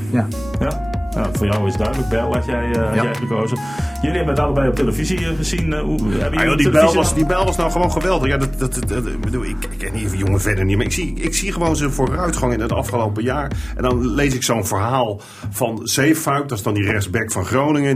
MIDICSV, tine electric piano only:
0, 0, Header, 1, 2, 480
1, 0, Start_track
1, 0, Key_signature, -6, "minor"
1, 0, Tempo, 810811
1, 1386, Time_signature, 4, 2, 24, 8
1, 8486, End_track
2, 0, Start_track
2, 0, Title_t, "Tine electric piano"
2, 0, Program_c, 0, 4
2, 0, Control_c, 0, 64, 127
2, 0, Note_on_c, 0, 56, 85
2, 0, Note_on_c, 0, 58, 78
2, 0, Note_on_c, 0, 59, 76
2, 0, Note_on_c, 0, 63, 82
2, 0, Note_on_c, 0, 65, 79
2, 0, Note_on_c, 0, 66, 95
2, 320, Note_off_c, 0, 56, 0
2, 321, Note_off_c, 0, 58, 0
2, 323, Note_off_c, 0, 59, 0
2, 324, Note_off_c, 0, 63, 0
2, 345, Note_off_c, 0, 66, 0
2, 659, Note_on_c, 0, 56, 67
2, 663, Note_on_c, 0, 58, 68
2, 665, Note_on_c, 0, 59, 65
2, 668, Note_on_c, 0, 63, 65
2, 672, Note_off_c, 0, 65, 0
2, 672, Note_on_c, 0, 65, 64
2, 710, Note_off_c, 0, 65, 0
2, 710, Note_on_c, 0, 66, 75
2, 1121, Note_off_c, 0, 56, 0
2, 1122, Note_off_c, 0, 58, 0
2, 1124, Note_off_c, 0, 59, 0
2, 1125, Note_off_c, 0, 63, 0
2, 1146, Note_off_c, 0, 66, 0
2, 1378, Note_on_c, 0, 56, 73
2, 1381, Note_on_c, 0, 58, 69
2, 1384, Note_on_c, 0, 59, 69
2, 1388, Note_on_c, 0, 63, 64
2, 1391, Note_on_c, 0, 65, 83
2, 1394, Control_c, 0, 64, 0
2, 1499, Control_c, 0, 64, 127
2, 1541, Note_off_c, 0, 56, 0
2, 1543, Note_off_c, 0, 58, 0
2, 1544, Note_off_c, 0, 59, 0
2, 1546, Note_off_c, 0, 63, 0
2, 1548, Note_off_c, 0, 65, 0
2, 1618, Note_on_c, 0, 56, 73
2, 1621, Note_on_c, 0, 58, 66
2, 1624, Note_on_c, 0, 59, 72
2, 1628, Note_on_c, 0, 63, 64
2, 1631, Note_on_c, 0, 65, 83
2, 2239, Note_off_c, 0, 56, 0
2, 2241, Note_off_c, 0, 58, 0
2, 2242, Note_off_c, 0, 59, 0
2, 2244, Note_off_c, 0, 63, 0
2, 2246, Note_off_c, 0, 65, 0
2, 2579, Note_on_c, 0, 56, 69
2, 2581, Note_on_c, 0, 58, 65
2, 2585, Note_on_c, 0, 59, 63
2, 2588, Note_on_c, 0, 63, 64
2, 2591, Note_on_c, 0, 68, 74
2, 2818, Note_off_c, 0, 59, 0
2, 2818, Note_on_c, 0, 55, 97
2, 2821, Note_on_c, 0, 57, 90
2, 2822, Note_off_c, 0, 56, 0
2, 2824, Note_off_c, 0, 58, 0
2, 2825, Note_on_c, 0, 59, 89
2, 2827, Note_off_c, 0, 63, 0
2, 2827, Note_on_c, 0, 62, 85
2, 2828, Note_off_c, 0, 68, 0
2, 2831, Note_on_c, 0, 66, 111
2, 2834, Control_c, 0, 64, 0
2, 2936, Control_c, 0, 64, 127
2, 3214, Note_off_c, 0, 55, 0
2, 3215, Note_off_c, 0, 57, 0
2, 3217, Note_off_c, 0, 59, 0
2, 3218, Note_off_c, 0, 62, 0
2, 3220, Note_off_c, 0, 66, 0
2, 3298, Note_on_c, 0, 54, 85
2, 3302, Note_on_c, 0, 58, 79
2, 3305, Note_on_c, 0, 61, 80
2, 3308, Note_on_c, 0, 63, 81
2, 3311, Note_on_c, 0, 65, 98
2, 3313, Control_c, 0, 64, 0
2, 3402, Control_c, 0, 64, 127
2, 3461, Note_off_c, 0, 54, 0
2, 3463, Note_off_c, 0, 58, 0
2, 3464, Note_off_c, 0, 61, 0
2, 3466, Note_off_c, 0, 63, 0
2, 3468, Note_off_c, 0, 65, 0
2, 3540, Note_on_c, 0, 54, 86
2, 3543, Note_on_c, 0, 58, 78
2, 3546, Note_on_c, 0, 61, 76
2, 3549, Note_on_c, 0, 63, 80
2, 3552, Note_on_c, 0, 65, 98
2, 4160, Note_off_c, 0, 54, 0
2, 4162, Note_off_c, 0, 58, 0
2, 4163, Note_off_c, 0, 61, 0
2, 4165, Note_off_c, 0, 63, 0
2, 4166, Note_off_c, 0, 65, 0
2, 4500, Note_on_c, 0, 54, 68
2, 4502, Note_on_c, 0, 58, 59
2, 4506, Note_on_c, 0, 61, 62
2, 4509, Note_on_c, 0, 63, 62
2, 4512, Note_on_c, 0, 65, 74
2, 4961, Note_off_c, 0, 54, 0
2, 4962, Note_off_c, 0, 58, 0
2, 4964, Note_off_c, 0, 61, 0
2, 4965, Note_off_c, 0, 63, 0
2, 4967, Note_off_c, 0, 65, 0
2, 5219, Note_on_c, 0, 54, 77
2, 5223, Note_on_c, 0, 58, 76
2, 5226, Note_on_c, 0, 61, 73
2, 5229, Note_on_c, 0, 63, 72
2, 5232, Note_on_c, 0, 65, 84
2, 5234, Control_c, 0, 64, 0
2, 5333, Control_c, 0, 64, 127
2, 5840, Note_off_c, 0, 54, 0
2, 5842, Note_off_c, 0, 58, 0
2, 5843, Note_off_c, 0, 61, 0
2, 5845, Note_off_c, 0, 63, 0
2, 5846, Note_off_c, 0, 65, 0
2, 6419, Note_on_c, 0, 54, 83
2, 6422, Note_on_c, 0, 58, 79
2, 6425, Note_on_c, 0, 61, 78
2, 6428, Note_on_c, 0, 63, 75
2, 6431, Note_on_c, 0, 65, 96
2, 6732, Note_off_c, 0, 54, 0
2, 6733, Note_off_c, 0, 58, 0
2, 6735, Note_off_c, 0, 61, 0
2, 6736, Note_off_c, 0, 63, 0
2, 6738, Note_off_c, 0, 65, 0
2, 6899, Note_on_c, 0, 54, 74
2, 6902, Note_on_c, 0, 58, 71
2, 6905, Note_on_c, 0, 61, 69
2, 6908, Note_on_c, 0, 63, 69
2, 6911, Note_on_c, 0, 65, 80
2, 7061, Note_off_c, 0, 54, 0
2, 7063, Note_off_c, 0, 58, 0
2, 7064, Note_off_c, 0, 61, 0
2, 7066, Note_off_c, 0, 63, 0
2, 7068, Note_off_c, 0, 65, 0
2, 7139, Note_on_c, 0, 56, 79
2, 7142, Note_on_c, 0, 58, 79
2, 7145, Note_on_c, 0, 59, 74
2, 7149, Note_on_c, 0, 63, 74
2, 7151, Note_on_c, 0, 66, 86
2, 7153, Control_c, 0, 64, 0
2, 7243, Control_c, 0, 64, 127
2, 7760, Note_off_c, 0, 56, 0
2, 7761, Note_off_c, 0, 58, 0
2, 7763, Note_off_c, 0, 59, 0
2, 7765, Note_off_c, 0, 63, 0
2, 7766, Note_off_c, 0, 66, 0
2, 8338, Note_on_c, 0, 56, 90
2, 8341, Note_on_c, 0, 58, 78
2, 8345, Note_on_c, 0, 59, 76
2, 8348, Note_on_c, 0, 63, 76
2, 8351, Note_on_c, 0, 68, 90
2, 8486, Note_off_c, 0, 56, 0
2, 8486, Note_off_c, 0, 58, 0
2, 8486, Note_off_c, 0, 59, 0
2, 8486, Note_off_c, 0, 63, 0
2, 8486, Note_off_c, 0, 68, 0
2, 8486, End_track
0, 0, End_of_file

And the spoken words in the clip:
Ja. Ja? Ja, voor jou is duidelijk. Bel had jij, eh, had Ja. jij gekozen. Jullie hebben het allebei op televisie eh, gezien. eh, hoe, Ah, joh, die, bel was, die bel was nou gewoon geweldig. Ja, dat, dat, ik, ik ken die jongen verder niet, maar ik zie, ik zie gewoon zijn vooruitgang in het afgelopen jaar. En dan lees ik zo'n verhaal van Zeefuik, dat is dan die rechtsback van Groningen,